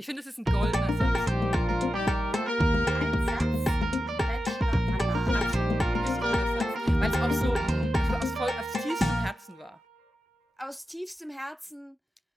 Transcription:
0.47 0.71 A#1 medium
0.47 0.72 A#4 medium
0.47 kick medium
0.63 0.80 A#3 medium
0.73 1.23 A#1 medium
0.73 0.87 D5 medium
0.73 cross-stick medium
0.73 closed hi-hat soft
0.73 low agogo medium
0.89 0.97 D4 medium
0.89 1.14 A#4 medium
1.00 1.25 A#3 medium
1.00 1.19 C4 medium
1.00 1.25 F4 medium
1.00 1.25 A#4 loud
1.00 kick medium
1.15 1.27 A#4 medium
1.15 cross-stick medium
1.15 low agogo medium
1.27 2.29 A#1 medium
1.27 1.54 G3 medium
1.27 1.55 D#4 medium
1.27 1.54 G4 medium
1.27 1.52 C5 medium
1.27 closed hi-hat soft
1.42 1.60 A#3 medium
1.53 1.95 F3 medium
1.53 1.96 D4 medium
1.53 1.95 F4 medium
1.53 1.67 A#4 medium
1.53 kick medium
1.53 cross-stick medium
1.53 low agogo medium
1.69 1.77 A#3 medium
1.69 1.94 A#4 medium
1.81 1.99 C4 medium
1.81 closed hi-hat soft
1.93 2.30 G3 medium
1.93 2.32 D#4 medium
1.93 2.30 G4 medium
1.93 2.07 D5 medium
2.07 2.33 A#4 medium
2.07 kick medium
2.07 cross-stick medium
2.07 low agogo medium
2.32 2.47 A3 medium
2.32 2.52 A#3 medium
2.32 2.49 F4 medium
2.32 2.47 A4 medium
2.32 2.47 C5 medium
2.32 cross-stick medium
2.32 closed hi-hat soft
2.32 low agogo medium
2.46 3.50 A#3 medium
2.46 3.51 G4 medium
2.46 3.50 A#4 loud
2.46 2.59 A#4 medium
2.60 2.84 D#2 medium
2.60 2.85 A#4 medium
2.60 kick medium
2.74 2.92 A#3 medium
2.87 3.36 D#2 medium
2.87 3.01 C5 medium
2.87 cross-stick medium
2.87 closed hi-hat soft
2.87 low agogo medium
3.01 3.09 D4 medium
3.01 3.27 A#4 medium
3.13 3.31 D#4 medium
3.13 kick medium
3.28 3.40 A#4 medium
3.28 cross-stick medium
3.28 low agogo medium
3.40 4.43 D#2 loud
3.40 3.66 C5 medium
3.40 closed hi-hat soft
3.54 3.72 A#3 medium
3.66 3.81 A#4 medium
3.66 kick medium
3.66 cross-stick medium
3.66 low agogo medium
3.81 3.90 A#3 medium
3.81 4.07 A#4 medium
3.93 4.11 C4 medium
3.93 closed hi-hat soft
4.09 4.20 D5 medium
4.19 4.45 A#4 medium
4.19 kick medium
4.19 cross-stick medium
4.19 low agogo medium
4.45 4.65 A#3 medium
4.45 4.61 C5 medium
4.45 closed hi-hat soft
4.45 low agogo medium
4.61 4.72 A#4 medium
4.61 kick medium
4.73 4.98 A#1 medium
4.73 4.99 A#4 medium
4.73 kick medium
4.88 5.06 A#3 medium
5.00 5.50 A#1 medium
5.00 5.14 D5 medium
5.00 cross-stick medium
5.00 closed hi-hat soft
5.00 low agogo medium
5.15 5.23 D4 medium
5.15 5.40 A#4 medium
5.27 5.52 A#3 medium
5.27 5.46 C4 medium
5.27 5.52 F4 medium
5.27 5.52 A#4 loud
5.27 kick medium
5.41 5.53 A#4 medium
5.41 cross-stick medium
5.41 low agogo medium
5.53 6.57 A#1 loud
5.53 5.79 G3 medium
5.53 5.79 D#4 medium
5.53 5.79 G4 medium
5.53 5.79 C5 medium
5.53 closed hi-hat soft
5.70 5.87 A#3 medium
5.80 6.22 F3 medium
5.80 6.22 D4 medium
5.80 6.22 F4 medium
5.80 5.94 A#4 medium
5.80 kick medium
5.80 cross-stick medium
5.80 low agogo medium
5.95 6.03 A#3 medium
5.95 6.20 A#4 medium
6.07 6.25 C4 medium
6.07 closed hi-hat soft
6.21 6.58 A#3 loud
6.21 6.58 G4 medium
6.21 6.58 A#4 loud
6.21 6.33 D5 medium
6.33 6.59 A#4 medium
6.33 kick medium
6.33 cross-stick medium
6.33 low agogo medium
6.60 6.75 A3 medium
6.60 6.78 A#3 medium
6.60 6.75 F4 medium
6.60 6.75 A4 medium
6.60 6.75 C5 medium
6.60 cross-stick medium
6.60 closed hi-hat soft
6.60 low agogo medium
6.75 7.82 A#3 medium
6.75 7.82 G4 medium
6.75 7.82 A#4 medium
6.75 6.87 A#4 medium
6.88 7.12 D#2 medium
6.88 muted clean electric guitar stroke medium
6.88 kick medium
7.03 7.20 A#3 medium
7.13 7.64 D#2 medium
7.13 7.28 C5 medium
7.13 cross-stick medium
7.13 closed hi-hat medium
7.13 low agogo medium
7.30 7.38 D4 medium
7.30 7.54 A#4 medium
7.41 7.59 C4 medium
7.41 kick medium
7.55 7.68 A#4 medium
7.55 cross-stick medium
7.55 low agogo medium
7.68 8.71 D#2 loud
7.68 7.94 C5 medium
7.68 closed hi-hat soft
7.83 8.00 A#3 medium
7.94 8.08 A#4 medium
7.94 kick medium
7.94 cross-stick medium
7.94 low agogo medium
8.09 8.18 A#3 medium
8.09 8.34 A#4 medium
8.22 8.39 C4 medium
8.22 closed hi-hat soft
8.36 8.47 D5 medium
8.48 8.73 A#4 medium
8.48 low agogo medium
8.74 8.92 A#3 medium
8.74 8.89 C5 medium
8.74 closed hi-hat soft
8.74 low agogo medium
8.90 9.01 A#4 medium
9.00 9.26 A#1 medium
9.00 9.25 A#3 medium
9.00 9.25 A#4 medium
9.00 9.26 A#4 medium
9.00 muted nylon-string guitar stroke medium
9.00 snare medium
9.00 open hi-hat medium
9.00 low agogo medium

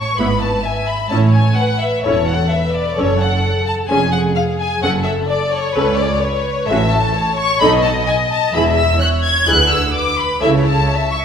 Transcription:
0.00 0.13 C#5 soft
0.00 0.16 C#6 medium
0.16 0.56 G#1 soft
0.16 0.57 G#2 soft
0.16 0.40 B3 soft
0.16 0.40 E4 soft
0.16 0.63 B4 soft
0.16 0.41 B5 medium
0.41 0.64 A5 soft
0.63 1.12 E5 soft
0.63 0.87 G#5 medium
0.86 1.11 B5 soft
1.09 1.50 A1 soft
1.09 1.50 A2 soft
1.09 1.33 C#4 soft
1.09 1.33 E4 soft
1.09 1.57 C#5 soft
1.09 1.17 A5 medium
1.33 1.57 G#5 soft
1.55 2.05 B4 soft
1.55 1.80 F#5 medium
1.80 2.04 E5 medium
2.04 2.43 E1 soft
2.04 2.44 E2 soft
2.04 2.27 C#4 soft
2.04 2.27 E4 soft
2.04 2.51 A4 soft
2.04 2.27 C#5 medium
2.27 2.51 F#5 medium
2.51 2.98 B4 soft
2.51 2.74 E5 soft
2.73 2.97 D5 medium
2.97 3.36 F#1 soft
2.97 3.36 F#2 soft
2.97 3.19 C#4 soft
2.97 3.88 A4 soft
2.97 3.19 A4 soft
2.97 3.20 C#5 medium
3.20 3.67 F#5 medium
3.66 3.74 A5 medium
3.88 4.29 F1 soft
3.88 4.29 F2 soft
3.88 4.12 C#4 soft
3.88 4.81 G#4 soft
3.88 4.12 G#4 soft
3.88 4.12 G#5 medium
4.11 4.19 F#5 medium
4.35 4.43 F5 medium
4.60 4.83 G#5 medium
4.82 5.21 F#1 soft
4.82 5.21 F#2 medium
4.82 5.04 C#4 soft
4.82 5.04 A4 soft
4.82 5.76 A4 soft
4.82 4.90 F#5 medium
5.05 5.13 E5 medium
5.28 5.52 D5 medium
5.54 5.76 C#5 medium
5.75 6.14 C#2 medium
5.75 6.14 C#2 soft
5.75 5.97 C#4 soft
5.75 5.97 A4 soft
5.75 5.98 B4 medium
5.75 6.21 C#5 medium
5.98 6.22 D5 medium
6.21 6.68 B4 medium
6.21 6.68 C#5 medium
6.66 7.06 A1 medium
6.66 7.07 A2 medium
6.66 6.90 C#4 soft
6.66 6.90 F#4 soft
6.66 7.14 A4 soft
6.66 6.90 E5 medium
6.91 7.37 A5 medium
7.15 7.61 C#5 medium
7.37 7.60 C#6 medium
7.60 7.99 B1 medium
7.60 7.99 B2 medium
7.60 7.82 D#4 medium
7.60 7.82 A4 soft
7.60 8.55 D#5 medium
7.60 7.69 B5 medium
7.84 7.92 A5 medium
8.08 8.16 G#5 medium
8.30 8.53 A5 medium
8.53 8.92 E1 medium
8.53 8.93 E2 medium
8.53 8.75 E4 soft
8.53 8.75 G#4 soft
8.53 9.01 E5 medium
8.53 8.62 B5 medium
8.76 9.00 E6 medium
9.00 9.46 C#5 medium
9.00 9.08 F#6 medium
9.24 9.47 G#6 medium
9.47 9.86 D2 medium
9.47 9.86 D3 soft
9.47 9.69 E4 soft
9.47 9.69 G#4 soft
9.47 9.93 B4 soft
9.47 9.71 F#6 medium
9.70 9.94 E6 medium
9.94 10.41 B4 medium
9.94 10.18 D6 medium
10.19 10.42 B5 medium
10.41 10.80 C#2 soft
10.41 10.81 C#3 medium
10.41 10.63 E4 soft
10.41 10.63 A4 soft
10.41 10.89 C#5 medium
10.41 10.50 E5 medium
10.64 11.10 A5 medium
10.90 11.24 E5 medium
11.12 11.20 C#6 medium

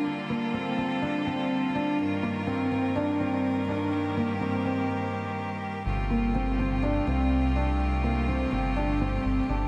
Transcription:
0.00 1.95 D3 medium
0.00 5.82 G3 medium
0.00 1.95 A#3 medium
0.00 3.88 F4 medium
0.04 1.96 A4 medium
0.29 0.49 A#3 medium
0.54 0.73 C4 medium
0.78 0.98 C4 medium
1.02 1.22 D4 medium
1.27 1.66 C4 medium
1.75 1.94 D4 medium
1.98 5.82 G2 medium
1.98 5.82 D#3 medium
1.98 5.82 A#3 medium
1.98 5.82 A#4 medium
2.23 2.43 A#3 medium
2.47 2.67 C4 medium
2.72 2.91 C4 medium
2.96 3.15 D4 medium
3.20 3.59 C4 medium
3.68 3.88 D4 medium
3.92 5.84 G4 medium
4.17 4.36 A#3 medium
4.41 4.61 C4 medium
4.65 4.85 C4 medium
5.86 7.00 G1 medium
5.86 9.67 C3 medium
5.86 9.67 G3 medium
5.86 9.67 A3 medium
5.86 9.67 F4 medium
5.86 9.67 G4 medium
6.10 6.30 A#3 medium
6.35 6.54 C4 medium
6.59 6.79 C4 medium
6.83 7.03 D4 loud
7.07 8.46 C2 medium
7.07 7.46 C4 medium
7.56 7.75 D4 medium
8.03 8.23 A#3 medium
8.28 8.48 C4 medium
8.52 9.18 G1 medium
8.52 8.72 C4 medium
8.76 8.96 D4 medium
9.01 9.40 C4 medium
9.25 9.41 G1 loud
9.49 9.65 G1 medium
9.49 9.67 D4 medium

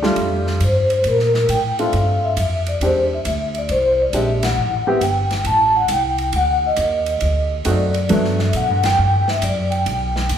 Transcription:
0.00 0.15 D2 medium
0.00 0.58 G3 medium
0.00 0.58 A3 medium
0.00 0.58 D4 medium
0.00 0.58 F4 medium
0.00 0.43 D5 medium
0.00 snare soft
0.16 0.59 F2 medium
0.16 ride medium
0.47 snare soft
0.60 1.03 G2 medium
0.60 hi-hat pedal medium
0.60 ride medium
0.64 1.08 C5 medium
0.90 ride soft
1.04 1.47 A#2 medium
1.04 1.51 A#4 medium
1.04 ride medium
1.19 snare soft
1.34 snare soft
1.49 1.91 A2 medium
1.49 1.77 G5 medium
1.49 hi-hat pedal soft
1.49 ride medium
1.79 2.34 A3 medium
1.79 2.34 C4 soft
1.79 2.34 D4 soft
1.79 2.35 F4 medium
1.79 2.24 F5 medium
1.79 ride soft
1.93 2.36 G2 medium
1.93 ride soft
2.24 2.64 E5 medium
2.37 2.79 F2 medium
2.37 hi-hat pedal soft
2.37 ride medium
2.66 2.82 D5 medium
2.66 ride soft
2.81 3.23 E2 medium
2.81 3.08 G#3 medium
2.81 3.08 C4 soft
2.81 3.09 D4 soft
2.81 3.08 G4 medium
2.81 2.96 C5 medium
2.81 ride medium
3.14 3.27 E5 medium
3.25 3.68 D2 medium
3.25 3.57 E5 medium
3.25 hi-hat pedal soft
3.25 ride medium
3.54 3.71 D5 medium
3.54 ride soft
3.69 4.12 C2 medium
3.69 3.98 C5 medium
3.69 ride medium
4.02 4.15 D5 medium
4.13 4.56 A#1 medium
4.13 4.40 G#3 medium
4.13 4.40 C4 soft
4.13 4.40 D4 soft
4.13 4.40 G4 medium
4.13 4.45 E5 medium
4.13 hi-hat pedal medium
4.13 ride medium
4.43 5.03 F#5 medium
4.43 snare medium
4.43 ride medium
4.57 5.00 A1 medium
4.87 5.00 B3 medium
4.87 5.00 C4 medium
4.87 5.00 E4 medium
4.87 5.00 G4 medium
5.01 5.44 G1 medium
5.01 5.43 G5 medium
5.01 hi-hat pedal medium
5.01 ride medium
5.31 snare soft
5.31 ride soft
5.44 5.87 A1 medium
5.44 5.74 A5 loud
5.44 ride medium
5.76 5.89 F#5 medium
5.88 6.32 C2 medium
5.88 6.36 G5 medium
5.88 hi-hat pedal medium
5.88 ride medium
6.18 ride soft
6.33 6.76 D2 medium
6.33 6.65 F#5 medium
6.33 ride medium
6.66 7.49 D#5 medium
6.76 7.20 D#2 medium
6.76 hi-hat pedal medium
6.76 ride medium
7.06 ride soft
7.20 7.64 D2 medium
7.20 ride medium
7.65 8.08 F#2 medium
7.65 7.92 A3 medium
7.65 7.92 C4 medium
7.65 7.92 D#4 medium
7.65 7.92 F#4 medium
7.65 hi-hat pedal medium
7.65 ride medium
7.71 8.09 D5 medium
7.94 ride soft
8.09 8.53 G2 medium
8.09 9.33 F#3 medium
8.09 9.33 A3 medium
8.09 9.33 B3 medium
8.09 9.33 D4 medium
8.09 ride medium
8.14 8.39 E5 medium
8.24 snare soft
8.39 snare soft
8.44 8.55 E5 medium
8.53 8.70 B2 medium
8.53 8.83 F#5 medium
8.53 hi-hat pedal soft
8.53 ride medium
8.70 8.83 G2 soft
8.83 8.97 F#2 medium
8.83 9.30 G5 medium
8.83 snare medium
8.83 ride medium
8.99 9.41 G2 medium
9.28 9.43 E5 medium
9.28 snare soft
9.42 9.84 F#2 medium
9.42 9.73 D5 medium
9.42 hi-hat pedal medium
9.42 ride medium
9.71 10.37 G5 medium
9.71 ride soft
9.86 10.29 B1 medium
9.86 ride medium
10.16 snare soft
10.29 10.37 D2 medium
10.29 hi-hat pedal soft
10.29 ride medium

